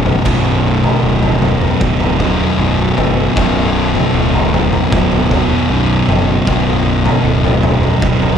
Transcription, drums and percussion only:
0.06 floor tom
0.25 kick, floor tom, splash
0.84 floor tom
1.23 floor tom
1.42 floor tom, mid tom
1.61 floor tom
1.81 kick, floor tom
2.00 floor tom
2.20 kick, mid tom
2.98 floor tom
3.37 kick, floor tom
3.95 floor tom
4.34 floor tom
4.54 floor tom, mid tom
4.73 floor tom
4.92 kick, floor tom
5.12 floor tom
5.31 kick, mid tom
6.09 floor tom
6.47 kick, floor tom
7.06 floor tom
7.44 floor tom
7.63 floor tom, mid tom
7.83 floor tom
8.02 kick, floor tom
8.22 floor tom

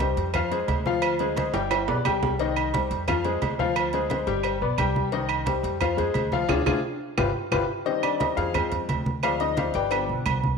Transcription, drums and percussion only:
0.00 cowbell, high conga, low agogo
0.17 cowbell, high conga
0.34 cowbell, high conga, low conga, low agogo, claves
0.52 cowbell, high conga
0.68 cowbell, high conga, low timbale, low agogo
0.86 high conga
1.02 cowbell, high conga, low agogo, claves
1.19 cowbell, high conga
1.36 cowbell, high conga, low agogo
1.54 cowbell, high timbale
1.71 cowbell, high conga, high timbale, low agogo, claves
1.88 high conga, low timbale
2.05 cowbell, high conga, low timbale, low agogo, claves
2.23 high conga, low timbale
2.39 cowbell, high conga
2.56 high conga, low agogo, claves
2.74 cowbell, high conga, low agogo
2.91 cowbell, high conga
3.08 cowbell, high conga, low conga, low agogo, claves
3.25 cowbell, high conga
3.42 cowbell, high conga, low timbale, low agogo
3.60 high conga
3.76 cowbell, high conga, low agogo, claves
3.93 cowbell, high conga
4.10 cowbell, high conga, low agogo
4.27 cowbell
4.43 cowbell, high conga, low agogo, claves
4.62 high conga
4.78 cowbell, high conga, low agogo, claves
4.96 high conga
5.12 cowbell, high conga
5.29 high conga, low agogo, claves
5.46 cowbell, high conga, low agogo
5.64 cowbell, high conga
5.81 cowbell, high conga, low conga, low agogo, claves
5.98 cowbell, high conga, low conga
6.14 cowbell, high conga, low agogo
6.32 high conga
6.49 cowbell, high conga, high timbale, claves
6.66 cowbell, high conga, high timbale, claves
7.18 cowbell, high conga, high timbale, claves
7.52 cowbell, high conga, high timbale, claves
7.86 cowbell, high conga
8.03 high conga, low agogo, claves
8.20 cowbell, high conga, low agogo
8.37 cowbell, high conga
8.54 cowbell, high conga, low conga, low agogo, claves
8.72 cowbell, high conga, low conga
8.89 cowbell, high conga, low agogo
9.06 high conga
9.23 cowbell, high conga, low agogo, claves
9.40 cowbell, high conga
9.57 cowbell, high conga, low agogo
9.74 cowbell
9.91 cowbell, high conga, low agogo, claves
10.09 high conga
10.26 cowbell, high conga, low agogo, claves
10.44 high conga

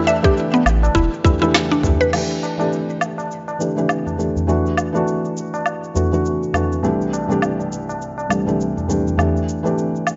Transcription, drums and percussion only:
0.07 tabla na, tabla tin, shaker
0.24 kick, tabla na, shaker
0.36 tabla tin, shaker
0.54 tabla tin, shaker
0.66 low woodblock, shaker
0.82 tabla na, tabla tin, shaker
0.95 kick, shaker
1.14 shaker
1.25 kick, tabla tin, tabla ge, shaker
1.43 shaker
1.54 snare, low woodblock, shaker
1.72 shaker
1.83 kick, tabla ge, shaker
2.02 shaker
2.13 crash, low woodblock, shaker
2.31 shaker
2.43 tabla na, tabla tin, shaker
2.60 tabla na, shaker
2.72 tabla tin, shaker
2.88 tabla tin, shaker
3.01 low woodblock, shaker
3.18 tabla na, tabla tin, shaker
3.31 shaker
3.48 tabla na, shaker
3.61 shaker
3.78 shaker
3.89 low woodblock, shaker
4.06 tabla na, tabla ge, shaker
4.20 shaker
4.36 tabla ge, shaker
4.48 tabla ge, shaker
4.66 shaker
4.77 tabla tin, low woodblock, shaker
4.95 tabla na, shaker
5.08 shaker
5.25 tabla tin, shaker
5.37 shaker
5.53 tabla na, tabla tin, shaker
5.66 low woodblock, shaker
5.84 shaker
5.96 tabla ge, shaker
6.13 shaker
6.25 shaker
6.43 shaker
6.54 tabla ge, low woodblock, shaker
6.72 shaker
6.84 shaker
7.01 shaker
7.13 tabla na, tabla tin, shaker
7.30 tabla na, shaker
7.42 tabla tin, low woodblock, shaker
7.60 tabla tin, shaker
7.72 shaker
7.89 tabla na, tabla tin, shaker
8.02 shaker
8.18 tabla na, shaker
8.30 low woodblock, shaker
8.48 shaker
8.61 shaker
8.77 tabla na, tabla ge, shaker
8.90 shaker
9.07 tabla ge, shaker
9.18 tabla ge, low woodblock, shaker
9.37 shaker
9.48 tabla tin, shaker
9.65 tabla na, shaker
9.77 tabla tin, shaker
9.95 tabla tin, shaker
10.07 low woodblock, shaker

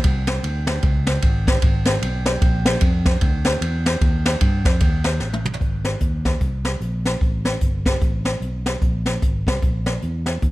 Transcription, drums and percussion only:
0.04 kick, ride bell
0.27 snare, ride bell
0.44 ride bell
0.67 snare, ride bell
0.83 kick, ride bell
1.07 snare, ride bell
1.22 kick, ride bell
1.47 kick, snare, ride bell
1.62 kick, ride bell
1.85 snare, ride bell
2.02 ride bell
2.26 snare, ride bell
2.42 kick, ride bell
2.65 snare, ride bell
2.81 kick, ride bell
3.06 kick, snare, ride bell
3.21 kick, ride bell
3.45 snare, ride bell
3.62 ride bell
3.86 snare, ride bell
4.01 kick, ride bell
4.26 snare, ride bell
4.41 kick, ride bell
4.65 kick, snare, ride bell
4.80 kick, ride bell
5.04 snare, ride bell
5.20 snare
5.33 high tom
5.45 mid tom
5.54 floor tom
5.61 kick, closed hi-hat
5.85 snare, closed hi-hat
6.00 kick, closed hi-hat
6.25 kick, snare, closed hi-hat
6.40 kick, closed hi-hat
6.64 snare, closed hi-hat
6.81 closed hi-hat
7.05 snare, closed hi-hat
7.21 kick, closed hi-hat
7.45 snare, closed hi-hat
7.61 kick, closed hi-hat
7.86 kick, snare, closed hi-hat
8.01 kick, closed hi-hat
8.25 snare, closed hi-hat
8.42 closed hi-hat
8.66 snare, closed hi-hat
8.81 kick, closed hi-hat
9.06 snare, closed hi-hat
9.22 kick, closed hi-hat
9.47 kick, snare, closed hi-hat
9.62 kick, closed hi-hat
9.86 snare, closed hi-hat
10.02 closed hi-hat
10.26 snare, closed hi-hat
10.42 kick, closed hi-hat

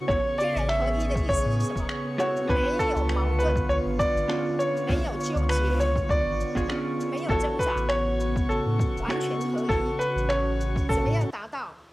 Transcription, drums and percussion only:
0.09 kick, cabasa
0.40 cabasa
0.57 cabasa
0.69 finger snap, cabasa
1.00 cabasa
1.15 kick, cabasa
1.29 kick, cabasa
1.60 cabasa
1.76 kick, cabasa
1.89 finger snap, cabasa
2.20 cabasa
2.37 cabasa
2.49 kick, cabasa
2.79 kick, cabasa
2.96 cabasa
3.09 finger snap, cabasa
3.40 cabasa
3.56 kick, cabasa
3.70 cabasa
3.99 kick, cabasa
4.17 cabasa
4.30 finger snap, cabasa
4.60 cabasa
4.77 cabasa
4.89 kick, cabasa
5.20 cabasa
5.37 cabasa
5.50 finger snap, cabasa
5.81 cabasa
5.96 kick, cabasa
6.09 kick, cabasa
6.41 cabasa
6.56 kick, cabasa
6.70 finger snap, cabasa
7.01 cabasa
7.17 cabasa
7.29 kick, cabasa
7.59 kick, cabasa
7.77 cabasa
7.90 finger snap, cabasa
8.20 cabasa
8.36 kick, cabasa
8.51 cabasa
8.79 kick, cabasa
8.97 cabasa
9.10 finger snap, cabasa
9.41 cabasa
9.58 cabasa
9.69 kick, cabasa
10.01 cabasa
10.18 cabasa
10.30 finger snap, cabasa
10.61 cabasa
10.76 kick, cabasa
10.89 kick, cabasa
11.21 cabasa

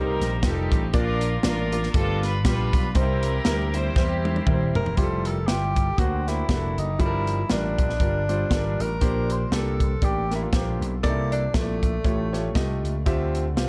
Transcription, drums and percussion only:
0.21 snare, closed hi-hat
0.43 kick, snare, closed hi-hat
0.72 kick, closed hi-hat
0.94 kick, closed hi-hat
1.21 closed hi-hat
1.43 snare, closed hi-hat
1.72 closed hi-hat
1.83 snare
1.94 kick, closed hi-hat
2.23 snare, closed hi-hat
2.45 kick, snare, closed hi-hat
2.73 kick, closed hi-hat
2.95 kick, closed hi-hat
3.23 closed hi-hat
3.45 snare, closed hi-hat
3.74 closed hi-hat
3.96 kick, snare
4.25 high tom
4.36 high tom
4.47 kick, mid tom
4.75 floor tom
4.86 floor tom
4.97 kick, closed hi-hat
5.25 closed hi-hat
5.48 snare, closed hi-hat
5.76 kick, closed hi-hat
5.98 kick, closed hi-hat
6.28 snare, closed hi-hat
6.49 kick, snare, closed hi-hat
6.78 closed hi-hat
7.00 kick, closed hi-hat
7.27 closed hi-hat
7.50 snare, closed hi-hat
7.79 kick, closed hi-hat
7.90 snare
8.00 kick, closed hi-hat
8.29 closed hi-hat
8.51 kick, snare, closed hi-hat
8.80 closed hi-hat
9.01 kick, closed hi-hat
9.30 closed hi-hat
9.52 snare, closed hi-hat
9.80 kick, closed hi-hat
10.02 kick, closed hi-hat
10.31 snare, closed hi-hat
10.53 kick, snare, closed hi-hat
10.82 closed hi-hat
11.04 kick, closed hi-hat
11.32 closed hi-hat
11.54 kick, snare, closed hi-hat
11.83 kick, closed hi-hat
12.04 kick, closed hi-hat
12.34 snare, closed hi-hat
12.55 kick, snare, closed hi-hat
12.85 closed hi-hat
13.06 kick, closed hi-hat
13.35 closed hi-hat
13.57 snare, closed hi-hat

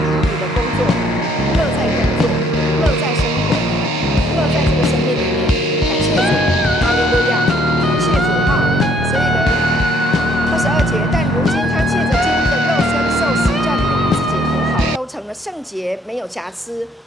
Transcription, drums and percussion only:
0.23 kick, open hi-hat
0.56 kick
0.89 snare, open hi-hat
1.54 kick, open hi-hat
2.04 kick
2.20 snare, open hi-hat
2.86 kick, open hi-hat
3.19 kick
3.52 snare, open hi-hat
4.18 kick, open hi-hat
4.67 kick
4.83 snare, open hi-hat
5.49 kick, open hi-hat
5.82 kick
6.16 snare
6.31 high tom
6.48 mid tom
6.65 floor tom
6.81 kick, crash
7.14 kick, open hi-hat
7.48 snare, open hi-hat
7.81 open hi-hat
8.14 kick, open hi-hat
8.47 kick, open hi-hat
8.80 snare, open hi-hat
9.13 open hi-hat
9.47 kick, open hi-hat
9.80 kick, open hi-hat
10.13 snare, open hi-hat
10.47 open hi-hat
10.79 kick, open hi-hat
11.13 kick, open hi-hat
11.45 snare, open hi-hat
11.79 kick, open hi-hat
12.12 kick, open hi-hat
12.45 kick, open hi-hat
12.79 snare, open hi-hat
13.12 open hi-hat
13.45 kick, open hi-hat
13.78 kick, open hi-hat
14.12 snare, open hi-hat
14.45 open hi-hat
14.79 kick, open hi-hat

